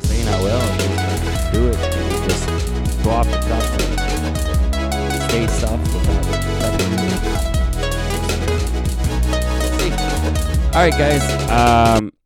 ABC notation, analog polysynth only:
X:1
M:4/4
L:1/16
Q:"Swing 16ths" 1/4=160
K:E
V:1 name="Analog polysynth"
[EGABf]6 [EGABe]4- [EGABe] [EGABf]3 z2 | [EGBdf]6 [EGBdf]4- [EGBdf] [Bdf]4- [Bdf] | [DABcg]6 [DABcf]4- [DABcf] [DABcg]4- [DABcg] | [EGBcg]6 [EGBcf]4- [EGBcf] z3 [EGBcb]2 |
[EGABf]6 [EGABe]4- [EGABe] [EGABf]3 z2 | [EGBdf]6 [EGBdf]4- [EGBdf] [EGf]4- [EGf] | [DABcg]6 [DABcf]4- [DABcf] [DABcg]4- [DABcg] | [EGBcg]6 [EGBcf]4- [EGBcf] z3 [EGBcb]2 |]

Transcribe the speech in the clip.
saying I will and just fucking do it. Maybe just go off the cuff and stay stuff without prepping anything. I don't know. Just riff. I don't know. We'll see. All right, guys. Um,